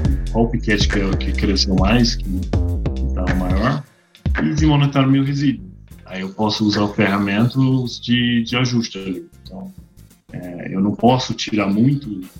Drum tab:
HH |x-x---xx----x-x-|x-x---xx---x---x|x-x---xx----x-x-|x-x---xx---x---x|
CP |--------x-------|--------------x-|--------x-------|--------------x-|
BD |o------o--o-----|o------o--o---o-|o------o--o-----|----------------|

HH |----------------|----------------|
CP |----------------|----------------|
BD |----------------|----------------|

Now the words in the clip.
qual piquete que, que cresceu mais, que está o maior, e de monitorar meu resíduo. Aí eu posso usar ferramentas de, de ajuste ali. Então, é, eu não posso tirar muito